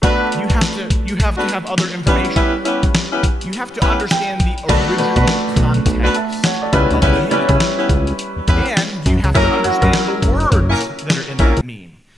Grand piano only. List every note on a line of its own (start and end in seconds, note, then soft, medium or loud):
0.02 2.02 A3 medium
0.02 2.03 D4 medium
0.02 2.03 F#4 medium
0.02 2.04 B4 medium
2.06 4.36 G3 medium
2.06 4.36 C#4 medium
2.06 2.15 D4 medium
2.06 4.37 B4 medium
2.14 4.40 E4 medium
3.82 4.09 B5 medium
4.11 4.65 G5 medium
4.69 4.92 A3 medium
4.69 4.92 D4 medium
4.69 4.93 F#4 medium
4.69 4.93 B4 medium
4.98 5.11 A3 medium
4.98 5.11 D4 medium
4.98 5.12 F#4 medium
4.98 5.12 B4 medium
5.15 6.03 A3 medium
5.15 6.03 D4 medium
5.15 6.03 F#4 medium
5.15 6.03 B4 medium
6.15 6.43 E5 soft
6.15 6.43 A5 medium
6.44 6.61 C#5 medium
6.44 6.61 F#5 medium
6.62 6.90 A4 medium
6.62 6.89 D5 medium
6.73 7.22 G3 medium
6.73 7.22 C#4 medium
6.73 7.22 E4 medium
6.73 7.22 B4 loud
7.31 7.44 G3 medium
7.31 7.44 C#4 medium
7.31 7.45 E4 medium
7.31 7.45 B4 medium
7.48 8.35 G3 medium
7.48 8.36 C#4 medium
7.48 8.36 E4 medium
7.48 8.36 B4 medium
9.34 9.58 F#3 medium
9.34 9.58 C#4 medium
9.34 9.59 E4 medium
9.34 9.59 A#4 medium
9.64 9.77 F#3 medium
9.64 9.77 C#4 medium
9.64 9.78 E4 medium
9.64 9.78 F#4 medium
9.81 10.69 F#3 medium
9.81 10.69 C#4 medium
9.81 10.69 E4 medium
9.81 10.69 A#4 medium